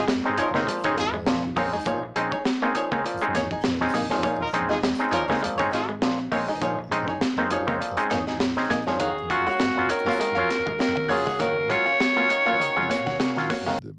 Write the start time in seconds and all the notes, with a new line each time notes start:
0.08 G#3, muted hollow-body jazz guitar stroke, snare, closed hi-hat
0.24 G#3 C4 C#4 D#4, muted clean electric guitar stroke, muted hollow-body jazz guitar stroke
0.38 A#2 F3 D#4 F4 G#4 A#4 C#5, muted fingered electric bass stroke, closed hi-hat
0.54 C#2 G#3 A#3 C4 C#4 D#4 G#4 C#5, snare
0.67 A#2 F3 G#3, muted hollow-body jazz guitar stroke, closed hi-hat
0.84 G#3 C4 C#4 D#4 G#4 C#5, kick, closed hi-hat
0.96 G#1 C#4 D#4 F4 G#4, muted hollow-body jazz guitar stroke, muted clean electric guitar stroke, snare, closed hi-hat
1.13 G#3, muted hollow-body jazz guitar stroke
1.26 A#1 A#2 F3, muted hollow-body jazz guitar stroke, muted clean electric guitar stroke, snare, closed hi-hat
1.43 muted hollow-body jazz guitar stroke
1.56 A#1 G#3 A#3 C4 C#4 D#4 G#4 C#5, kick, open hi-hat
1.72 G#3 C#4 D#4 G#4 D#5
1.85 A#1 A#2 F3 A#3 D#4 G#4 C#5, kick, closed hi-hat
2.03 muted clean electric guitar stroke
2.16 A#1 G#3 C4 C#4 D#4, muted hollow-body jazz guitar stroke, closed hi-hat
2.32 C#4 D#4 G#4 C#5, kick
2.44 muted hollow-body jazz guitar stroke, snare, closed hi-hat
2.62 G#3 A#3 C4 C#4 D#4, muted hollow-body jazz guitar stroke
2.75 A#2 F3 D#4 G#4 C#5, muted fingered electric bass stroke, muted clean electric guitar stroke, closed hi-hat
2.91 C#2 G#3 A#3 C4 C#4 D#4 G#4 C#5, kick
3.04 A#2 F3, muted clean electric guitar stroke, muted hollow-body jazz guitar stroke, closed hi-hat
3.21 G#3 C4 C#4 D#4, muted hollow-body jazz guitar stroke
3.35 G#1 A#3 C#4 D#4 G#4 C#5, snare, closed hi-hat
3.51 D#4 G#4 D#5, kick
3.64 A#1, muted hollow-body jazz guitar stroke, muted clean electric guitar stroke, snare, closed hi-hat
3.81 G#3 C4 C#4 D#4, muted hollow-body jazz guitar stroke, snare
3.94 A#1 A#3 D#4 G#4 D#5, snare, open hi-hat
4.10 A#2 F3 G#3 D#4 G#4 C#5, snare
4.23 A#1 A#2 F3 A#3 D#4 G#4 C#5, kick, closed hi-hat
4.41 D#4 F4 A#4
4.53 A#1 G#3 C4 C#4 D#4, muted hollow-body jazz guitar stroke, muted clean electric guitar stroke, closed hi-hat
4.69 G#3 C#4 D#4 F4 G#4 D#5, snare
4.82 G#3, muted hollow-body jazz guitar stroke, snare, closed hi-hat
4.99 G#3 C4 C#4 D#4, muted hollow-body jazz guitar stroke, muted clean electric guitar stroke
5.11 A#2 F3 D#4 F4 G#4 A#4 C#5, muted fingered electric bass stroke, closed hi-hat
5.28 C#2 G#3 A#3 C4 C#4 D#4 G#4 C#5, snare
5.41 A#2 F3 G#3, muted hollow-body jazz guitar stroke, closed hi-hat
5.58 G#3 C4 C#4 D#4 G#4 C#5, kick, closed hi-hat
5.71 G#1 C#4 D#4 F4 G#4, muted hollow-body jazz guitar stroke, muted clean electric guitar stroke, snare, closed hi-hat
5.89 G#3, muted hollow-body jazz guitar stroke
6.02 A#1 A#2 F3, muted clean electric guitar stroke, muted hollow-body jazz guitar stroke, snare, closed hi-hat
6.19 muted hollow-body jazz guitar stroke
6.32 A#1 G#3 A#3 C4 C#4 D#4 G#4 C#5, kick, open hi-hat
6.48 G#3 C#4 D#4 G#4 D#5
6.61 A#1 A#2 F3 A#3 D#4 G#4 C#5, kick, closed hi-hat
6.79 muted clean electric guitar stroke
6.91 A#1 G#3 C4 C#4 D#4, muted hollow-body jazz guitar stroke, closed hi-hat
7.08 C#4 D#4 G#4 C#5, kick
7.21 muted hollow-body jazz guitar stroke, snare, closed hi-hat
7.38 G#3 A#3 C4 C#4 D#4, muted hollow-body jazz guitar stroke
7.50 A#2 F3 D#4 G#4 C#5, muted fingered electric bass stroke, muted clean electric guitar stroke, closed hi-hat
7.67 C#2 G#3 A#3 C4 C#4 D#4 G#4 C#5, kick
7.80 A#2 F3, muted hollow-body jazz guitar stroke, muted clean electric guitar stroke, closed hi-hat
7.97 G#3 C4 C#4 D#4, muted hollow-body jazz guitar stroke, closed hi-hat
8.10 G#1 A#3 C#4 D#4 G#4 C#5, snare, closed hi-hat
8.27 D#4 G#4 D#5, snare
8.39 A#1, muted hollow-body jazz guitar stroke, muted clean electric guitar stroke, snare, closed hi-hat
8.56 G#3 C4 C#4 D#4, muted hollow-body jazz guitar stroke, snare
8.70 A#1 A#3 D#4 G#4 D#5, snare, closed hi-hat
8.87 A#2 F3 G#3 D#4 G#4 C#5, snare
9.00 D#2 D#3 A#3 C#4 F#4 G#4 C#5 F5, kick, closed hi-hat
9.30 F#3 C#4 F4 F#4, muted hollow-body jazz guitar stroke, muted clean electric guitar stroke, kick, closed hi-hat
9.47 G#3 C#4 F4 F#4 C#5 F#5, muted fingered electric bass stroke
9.60 G#3, muted hollow-body jazz guitar stroke, snare, closed hi-hat
9.75 F#3 C#4 F4, muted hollow-body jazz guitar stroke, muted clean electric guitar stroke
9.89 D#3 F#4 A#4 C#5 F5, closed hi-hat
10.06 F#3 A#3 C#4 F4 F#4 C#5 F5, snare
10.19 D#3 G#3, muted hollow-body jazz guitar stroke, muted fingered electric bass stroke, closed hi-hat
10.35 F2 F#3 C#4 F4 F#4 C#5 F5
10.49 C#4 F4, muted hollow-body jazz guitar stroke, muted clean electric guitar stroke, snare, closed hi-hat
10.66 D#2 G#3, muted hollow-body jazz guitar stroke, kick
10.79 D#3 A#4, muted hollow-body jazz guitar stroke, muted clean electric guitar stroke, snare, closed hi-hat
10.95 D#3, muted hollow-body jazz guitar stroke, kick
11.09 F#3 A#3 C#4 F4 F#4 G#4 C#5 F5, open hi-hat
11.26 C#2 G#3 C#4 F4 F#4 C#5 F#5, kick
11.39 D#2 D#3 A#3 F#4 A#4 C#5 F5, kick, closed hi-hat
11.56 muted clean electric guitar stroke
11.69 F#3 G#3 C#4 F4 C#5, muted hollow-body jazz guitar stroke, kick, closed hi-hat
11.86 C#4 F4 F#4 C#5 F5, muted fingered electric bass stroke
11.99 muted hollow-body jazz guitar stroke, snare, closed hi-hat
12.16 F#3 A#3 C#4 F4, muted hollow-body jazz guitar stroke
12.29 D#3 F#4 C#5 F5, muted clean electric guitar stroke, closed hi-hat
12.46 F#3 A#3 C#4 F4 F#4 C#5 F5
12.59 D#3, muted clean electric guitar stroke, muted hollow-body jazz guitar stroke, muted fingered electric bass stroke, closed hi-hat
12.76 F2 F#3 G#3 C#4 F4, muted hollow-body jazz guitar stroke
12.90 A#3 C#4 F4 F#4 C#5 F5, snare, closed hi-hat
13.06 D#2 F#4 C#5 F#5, kick, snare
13.20 muted clean electric guitar stroke, muted hollow-body jazz guitar stroke, snare, closed hi-hat
13.37 D#3 F#3 C#4 F4, muted hollow-body jazz guitar stroke, snare
13.50 A#3 F#4 C#5 F#5, kick, snare, open hi-hat
13.66 C#2 D#3 G#3 F#4 C#5 F5, snare